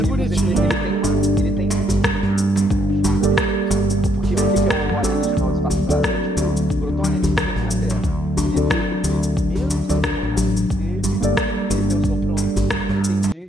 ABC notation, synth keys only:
X:1
M:4/4
L:1/16
Q:"Swing 16ths" 1/4=90
K:Gm
V:1 name="Synth keys"
z3 [B,DGAd]12- [B,DGAd]- | [B,DGAd]3 [B,DGAd]6- [B,DGAd] [B,DGAd]4 [CD^FAd]2- | [CD^FAd]2 z [CDFAd]12- [CDFAd]- | [CD^FAd]3 [CDFAd]8 [CDFAd] z4 |
z3 [B,DGAd]12- [B,DGAd] |]